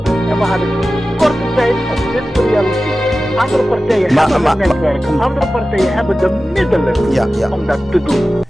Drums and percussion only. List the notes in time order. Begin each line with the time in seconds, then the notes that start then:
0.06 kick, closed hi-hat, tambourine
0.44 closed hi-hat, tambourine
0.83 kick, closed hi-hat
1.19 snare, closed hi-hat, tambourine
1.60 closed hi-hat
1.96 kick, closed hi-hat, tambourine
2.35 kick, closed hi-hat, tambourine
2.73 closed hi-hat, tambourine
3.12 kick, closed hi-hat
3.48 snare, tambourine
3.90 snare
4.09 snare
4.26 snare, tambourine
4.64 kick, closed hi-hat, tambourine
5.02 closed hi-hat, tambourine
5.42 kick, closed hi-hat
5.78 snare, closed hi-hat, tambourine
6.19 closed hi-hat
6.56 kick, closed hi-hat, tambourine
6.95 kick, closed hi-hat, tambourine
7.33 closed hi-hat, tambourine
7.73 closed hi-hat
8.09 snare, closed hi-hat, tambourine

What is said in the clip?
en we hadden korte tijd om dit te realiseren. Andere partijen Maar- hebben maar- een netwerk, andere partijen hebben de middelen Ja, ja. om dat te doen.